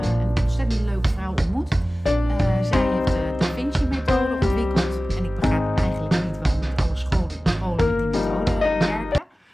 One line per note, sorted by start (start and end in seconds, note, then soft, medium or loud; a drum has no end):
0.00 1.00 A#1 medium
0.00 0.15 F3 soft
0.00 0.15 A#3 soft
0.00 0.15 D4 medium
0.00 closed hi-hat medium
0.36 kick medium
0.36 closed hi-hat medium
0.70 closed hi-hat medium
1.04 1.68 D2 medium
1.04 kick medium
1.04 closed hi-hat medium
1.38 kick medium
1.38 closed hi-hat medium
1.72 2.03 F2 medium
1.72 kick medium
1.72 closed hi-hat medium
2.05 2.37 A#1 medium
2.05 2.70 D4 medium
2.05 2.75 D5 medium
2.05 closed hi-hat medium
2.39 2.71 A#1 medium
2.39 kick medium
2.39 closed hi-hat soft
2.73 3.71 C2 medium
2.73 4.42 G3 soft
2.73 4.05 C4 medium
2.73 5.40 D#4 medium
2.73 4.04 C5 medium
2.73 kick medium
2.73 closed hi-hat medium
3.07 kick medium
3.07 closed hi-hat medium
3.41 snare medium
3.41 closed hi-hat medium
3.75 4.38 D2 medium
3.75 kick medium
3.75 closed hi-hat medium
3.92 snare soft
4.08 4.40 C4 medium
4.08 4.39 C5 medium
4.08 kick medium
4.08 closed hi-hat medium
4.42 5.06 C2 medium
4.42 5.06 G3 medium
4.42 5.05 G4 medium
4.42 kick medium
4.42 closed hi-hat medium
4.76 snare medium
4.76 closed hi-hat medium
5.09 5.41 G1 medium
5.09 closed hi-hat medium
5.42 6.41 G#1 medium
5.42 7.75 G#3 soft
5.42 7.75 C4 soft
5.42 7.75 D#4 medium
5.42 kick medium
5.42 closed hi-hat medium
5.78 kick medium
5.78 closed hi-hat medium
6.11 snare medium
6.11 closed hi-hat medium
6.45 7.08 C2 medium
6.45 kick medium
6.45 closed hi-hat medium
6.62 snare soft
6.79 kick medium
6.79 closed hi-hat medium
7.12 7.44 D#2 medium
7.12 kick medium
7.12 closed hi-hat medium
7.30 closed hi-hat soft
7.46 7.77 G#1 medium
7.46 snare medium
7.46 closed hi-hat medium
7.79 9.15 G1 medium
7.79 8.60 A#3 medium
7.79 8.66 A#4 medium
7.79 kick medium
7.79 closed hi-hat medium
8.13 9.18 F3 soft
8.13 9.18 G3 soft
8.13 8.63 D#4 medium
8.13 closed hi-hat medium
8.47 kick medium
8.47 closed hi-hat medium
8.61 9.11 D#4 medium
8.61 9.10 D#5 medium
8.81 snare medium
8.81 closed hi-hat medium
9.12 9.18 F1 medium
9.12 9.18 D5 medium
9.12 kick medium
9.12 closed hi-hat medium